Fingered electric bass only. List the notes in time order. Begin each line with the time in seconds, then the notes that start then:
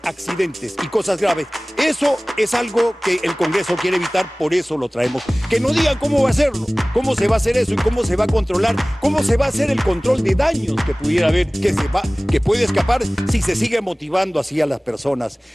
0.04 G2
0.18 G2
0.29 G1
0.54 G2
0.68 G2
0.79 G1
1.04 G2
1.18 G2
1.29 A1
1.54 A2
1.68 A2
1.79 A1
2.04 A2
2.18 A2
2.29 A1
2.54 A2
2.68 A2
2.79 A1
3.04 A2
3.18 A2
3.29 G1
3.54 G2
3.68 G2
3.79 G1
4.04 G2
4.18 G2
5.29 A1
5.54 A2
5.68 A2
5.79 A1
6.04 A2
6.18 A2
6.29 A1
6.54 A2
6.68 A2
6.79 A1
7.04 A2
7.18 A2
7.29 G1
7.54 G2
7.68 G2
7.79 G1
8.04 G2
8.18 G2
8.29 G1
8.54 G2
8.68 G2
8.79 G1
9.04 G2
9.18 G2
9.29 A1
9.54 A2
9.68 A2
9.79 A1
10.04 A2
10.18 A2
10.29 A1
10.54 A2
10.68 A2
10.79 A1
11.04 A2
11.18 A2
11.29 G1
11.54 G2
11.68 G2
11.79 G1
12.04 G2
12.18 G2
12.29 G1
12.54 G2
12.68 G2
12.79 G1
13.04 G2
13.18 G2
13.29 A1
13.54 A2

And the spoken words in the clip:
Accidentes y cosas graves. Eso es algo que el Congreso quiere evitar, por eso lo traemos. Que no digan cómo va a hacerlo, cómo se va a hacer eso y cómo se va a controlar, cómo se va a hacer el control de daños que pudiera haber, que, se va, que puede escapar si se sigue motivando así a las personas.